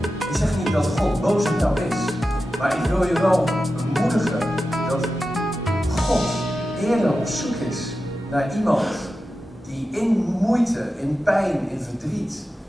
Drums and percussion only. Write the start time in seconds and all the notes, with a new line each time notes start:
0.04 cross-stick, shaker
0.21 high agogo, shaker
0.35 kick, cross-stick, shaker
0.53 shaker
0.66 cross-stick, high agogo, shaker
0.83 shaker
0.98 kick, shaker
1.15 shaker
1.28 shaker
1.46 cross-stick, shaker
1.60 kick, shaker
1.77 cross-stick, shaker
1.91 shaker
2.08 cross-stick, shaker
2.22 kick, shaker
2.40 shaker
2.53 cross-stick, shaker
2.71 shaker
2.85 kick, cross-stick, shaker
3.03 shaker
3.16 cross-stick, shaker
3.33 shaker
3.47 shaker
3.65 shaker
3.78 shaker
3.96 cross-stick, shaker
4.10 shaker
4.27 cross-stick, shaker
4.41 shaker
4.58 cross-stick, shaker
4.72 shaker
4.90 shaker
5.03 cross-stick, shaker
5.21 shaker
5.35 high tom, shaker
5.52 shaker
5.66 mid tom, shaker
5.83 floor tom, shaker
5.97 kick, crash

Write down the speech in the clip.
Ik zeg niet dat God boos op jou is, maar ik wil je wel bemoedigen dat God eerder op zoek is naar iemand die in moeite, in pijn, in verdriet